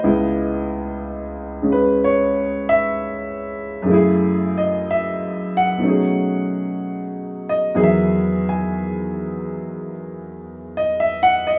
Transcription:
grand piano
Already playing: D#5
0.04 C#2 C#3 B3 E4
1.62 C#3 G#3 C#4
1.72 B4
2.04 C#5
2.69 E5
3.82 F#2 C#3
3.88 A3 E4
3.94 G#4
4.58 D#5
4.91 E5
5.57 F#5
5.77 B2 F#3
5.82 A3 C#4 D#4
5.88 G#4
7.49 D#5
7.75 E2 D#3 E3 F#3 G#4
7.83 E5
8.49 G#5
10.77 D#5
11.00 E5
11.23 F#5
11.47 D#5

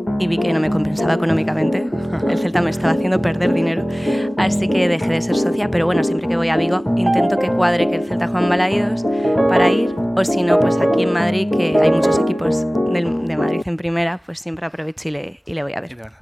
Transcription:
grand piano
0.07 C#2
0.37 F#3 G#3 A#3 F4
0.67 C#2
0.98 F#3 G#3 A#3 F4
1.29 A1
1.60 G#3 A3 B3 C#4
1.92 E1
2.22 G#3 A3 B3 C#4
2.54 E1
2.84 G#3 A3 B3 C#4
3.15 E1
3.44 G#3 A3 B3 C#4
3.77 E1
4.06 G#3 A3 B3 C#4
4.37 E1 G#2
4.69 G#3 A3 B3 C#4
5.01 A#1
5.31 G#3 A#3 C4 D4 G4
5.62 F1
5.92 G#3 A#3 C4 D4 G4
6.24 D#2
6.55 G#3 C#4 D#4 F4
6.86 A#1 A#2
7.06 G5
7.17 G#3 C#4 D#4 F4 F5
7.37 C5
7.47 A#1
7.79 G#3 C#4 D#4 F4
8.10 A#1
8.40 G#3 C#4 D#4 F4
8.72 A#1
9.04 G#3 C#4 D#4 F4
9.24 D#4 G#4 A#4 D#5
9.35 A#1 C#4 G#4 A#4 C#5
9.55 C#4 G#4 A#4 C#5
9.65 G#3 A#3 C#4 D#4 F4
9.97 A#1
10.27 G#3 C#4 D#4 F4
10.50 D#4 G#4 A#4 D#5
10.59 A#1 A#2 C#4 G#4 A#4 C#5
10.81 C#4 G#4 A#4 C#5
10.89 G#3 C#4 D#4 F4
10.95 A#3 D#4 F4 A#4
11.19 G#2
11.51 G#3 A#3 C#4 F#4
11.74 D#4 G#4 A#4 D#5
11.82 D#2 D#3 C#5
11.87 C#4 G#4 A#4
11.99 C5
12.03 C#4 G#4 A#4 C#5
12.12 G#3 A#3 C#4 F#4 A#4
12.16 A#3 D#4 F#4
12.44 D#2 D#3
12.74 G#3 A#3 C#4 F#4
13.05 D#2
13.37 G#3 A#3 C#4 F#4

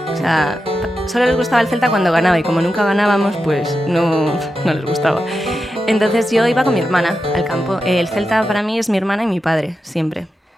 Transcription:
harpsichord
0.07 E3 G4
0.37 G3 B4
0.66 F#3 A4
0.97 G4
1.26 E3 A4
1.42 B4
1.55 C5
1.71 D5
1.86 D#3 D#5
2.16 A3 B4
2.44 F#3 C5
2.61 B4
2.75 A4
3.05 G3 G4
3.21 F#3
3.34 E3
3.50 D3
3.65 C#3 A4
3.96 E3 B4
4.12 A4
4.27 D3 G4
4.56 C#3 B4
4.86 D3 A4
5.02 E3
5.17 F#3
5.31 G3
5.46 B3 G4
5.75 A3 B4
5.91 G3
6.05 F3 A4
6.35 E3 G4
6.52 D3
6.65 C3 A4
6.81 B4
6.96 E3 C5
7.10 D5
7.24 D3 A4
7.51 C3 C5
7.81 B2 D5
7.97 E5
8.11 A2 F5
8.28 E5
8.42 B2 D5

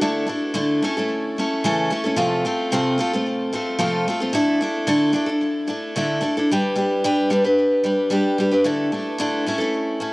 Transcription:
steel-string acoustic guitar
0.01 D3 A3 D4 E4 A4
0.27 A3 D4 E4 A4
0.54 D3 A3 D4 E4 A4
0.83 A3 C#4 E4 A4
0.97 A3 C#4 E4 A4
1.38 A3 C#4 E4 A4
1.64 C#3 E3 A3 C#4 E4 A4
1.90 A3 C#4 E4 A4
2.04 A3 C#4 E4 A4
2.17 C3 F3 A3 C4 F4 A4
2.45 A3 C4 F4 A4
2.72 C3 F3 A3 C4 F4 A4
2.98 A3 C4 F4 A4
3.13 A3 C4 F4 A4
3.53 A3 C4 F4 A4
3.79 C3 F3 A3 C4 F4 A4
4.08 A3 C4 F4 A4
4.20 A3 C4 F4 A4
4.33 D3 A3 D4 E4 A4
4.60 A3 D4 E4 A4
4.87 D3 A3 D4 E4 A4
5.12 A3 D4 E4 A4
5.26 D4 E4 A4
5.67 A3 D4 E4 A4
5.96 D3 A3 D4 E4 A4
6.21 A3 D4 E4 A4
6.37 D4 E4 A4
6.51 G3 D4 G4 B4
6.75 G3 D4 G4 B4
7.04 G3 D4 G4 B4
7.30 G3 D4 G4 B4
7.44 D4 G4 B4
7.84 G3 D4 G4 B4
8.10 G3 D4 G4 B4
8.38 G3 D4 G4 B4
8.51 D4 G4 B4
8.64 D3 A3 D4 E4 A4
8.92 A3 D4 E4 A4
9.18 D3 A3 D4 E4 A4
9.46 A3 C#4 E4 A4
9.58 A3 C#4 E4 A4
10.00 A3 C#4 E4 A4

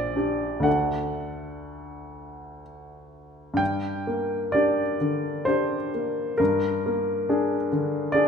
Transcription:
grand piano
Already playing: A#1 D5
0.16 D4 G4
0.60 D2 A3 D4 F#5
0.64 A4
3.54 G2 G5
4.07 A#3
4.52 D4 G4 D5
5.00 D3
5.45 D4 G4 C5
5.94 A#3
6.38 G2 A#4
6.86 A#3
7.29 D4 G#4
7.72 D3
8.12 D4 G#4 D5

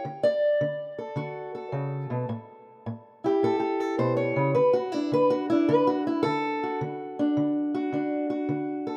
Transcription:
steel-string acoustic guitar
Already playing: G5
0.05 D3
0.23 D5
0.61 D3
0.99 A4
1.16 D3 F#4
1.55 A4
1.72 C#3
2.10 B2
2.29 A2
2.86 A2
3.24 E4 G4
3.43 A2 A4
3.60 G4
3.80 A4
3.98 B2 C5
4.17 C#5
4.36 C#3
4.55 D3 B4
4.73 F#4
4.92 D4 E4
5.12 D3 B4
5.30 F#4
5.50 D4 E4
5.69 D3 B4
5.87 F#4
6.07 E4
6.23 D3 A4
6.63 F#4
6.81 D3
7.19 D4
7.37 D3
7.75 F#4
7.92 D3 D4
8.30 F#4
8.49 D3
8.87 A4

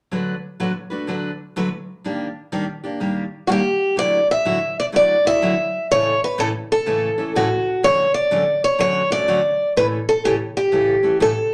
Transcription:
steel-string acoustic guitar
0.11 D3 F#3 A3 D4 F#4 B4
0.60 D3 F#3 A3 D4 F#4 B4
0.90 A3 D4 F#4 B4
1.07 D3 F#3 A3 D4 F#4 B4
1.56 D3 F#3 A3 D4 F#4 B4
2.04 D#3 G3 A#3 D4 G4
2.52 D#3 G3 A#3 D4 G4
2.84 A#3 D4 G4
3.00 D#3 G3 A#3 D4 G4
3.47 D#3 G3 A#3 D4 F#4 G4
3.52 G4
3.96 D3 F#3 A3 E4 F#4 D5
4.31 E5
4.45 D3 F#3 A3 E4 F#4
4.80 D5
4.92 D3 F#3 A3 E4 F#4 D5
5.25 A3 E4 F#4 E5
5.42 D3 F#3 A3 E4 F#4
5.91 A2 C#3 E3 A3 C#4 A4 C#5
6.24 B4
6.38 A2 C#3 E3 A3 C#4 A4
6.72 A4
6.86 A2 C#3 E3 A3 C#4 A4
7.18 E3 A3 C#4 A4
7.35 A2 C#3 E3 A3 C#4 F#4 A4
7.83 D3 F#3 A3 C#4 F#4 C#5
8.14 D5
8.31 D3 F#3 A3 C#4 F#4
8.64 C#5
8.78 D3 F#3 A3 C#4 F#4 C#5
9.10 A3 C#4 F#4 D5
9.28 D3 F#3 A3 C#4 F#4
9.76 A2 C#3 E3 A3 C#4 A4 B4
10.09 A4
10.25 A2 C#3 E3 A3 C#4 G4 A4
10.57 G4
10.72 A2 C#3 E3 A3 C#4 A4
11.03 E3 A3 C#4 A4
11.20 A2 C#3 E3 A3 C#4 A4

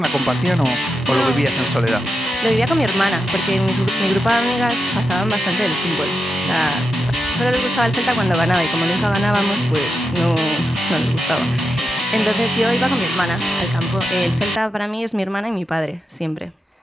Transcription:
distorted electric guitar
0.05 E2 B2 E3
0.25 E2 B2
0.45 E2 B2
0.65 D3 A3 D4
0.86 E2 B2
1.06 G2 D3 G3
1.27 E2 B2
1.46 F#2 C#3 F#3
1.66 E2 B2
1.87 E2 B2
2.06 C3 G3 C4
2.26 B2 F#3 B3
2.47 E2 B2
2.67 E2 B2
2.87 F#2 C#3 F#3
3.08 E2 B2
3.28 E2 B2 E3
3.48 E2 B2
3.68 E2 B2
3.88 D3 A3 D4
4.09 E2 B2
4.29 G2 D3 G3
4.49 E2 B2
4.70 F#2 C#3 F#3
4.90 E2 B2
5.10 E2 B2
5.30 C3 G3 C4
5.51 B2 F#3 B3
5.71 F#2 C#3 F#3
6.53 E2 B2 E3
6.73 E2 B2
6.93 E2 B2
7.13 D3 A3 D4
7.33 E2 B2
7.54 G2 D3 G3
7.74 E2 B2
7.94 F#2 C#3 F#3
8.14 E2 B2
8.34 E2 B2
8.54 C3 G3 C4
8.74 B2 F#3 B3
8.95 E2 B2
9.15 E2 B2
9.35 F#2 C#3 F#3
9.55 E2 B2
9.75 E2 B2 E3
9.95 E2 B2
10.15 E2 B2
10.37 D3 A3 D4
10.56 E2 B2
10.76 G2 D3 G3
10.97 E2 B2
11.17 F#2 C#3 F#3
11.38 E2 B2
11.59 E2 B2
11.78 C3 G3 C4
11.98 B2 F#3 B3
12.19 F#2 C#3 F#3
12.99 E2 B2 E3
13.20 E2 B2
13.40 G2 D3 G3
13.61 E2 B2
13.81 E2 B2
14.01 B2 F#3 B3
14.21 E2 B2
14.41 G2 D3 G3

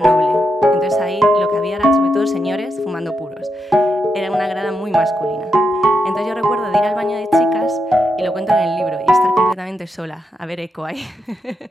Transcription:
celesta
0.04 F#4 D#5 A5
0.34 A4 D#5
0.62 G#4 C#5 G#5
0.91 C#5 E5
1.22 G#4 D#5 C6
1.52 G#4 D#5
1.83 C#4 E5 C#6
2.15 G#4
2.46 E5
2.78 G#4
3.09 E5
3.42 C#5
3.72 F#4 D#5 G#5
4.04 A4
4.33 D#5 F#5
4.63 A4
4.94 D#5 E5 G#5
5.23 A4
5.53 F#4 G#5 C6
5.83 G#4 A5 C#6
6.15 D#5
6.43 G#4 G#5 C6
6.74 D#5 G#5
7.02 G#4
7.32 E4 E5 G#5
7.62 C#5
7.92 D#5 E5 F#5
8.21 C#5
8.50 E5 G#5
8.80 C#5
9.08 F#4 F#5 B5
9.37 A4 A5 C#6

